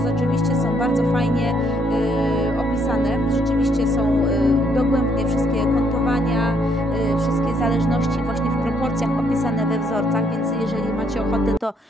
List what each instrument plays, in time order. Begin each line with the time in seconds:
Already playing: analog synth bass A1, ambient pad A2 E3 B3 C#4
10.10 analog synth bass G1, ambient pad G3
10.36 ambient pad D4
10.72 ambient pad A4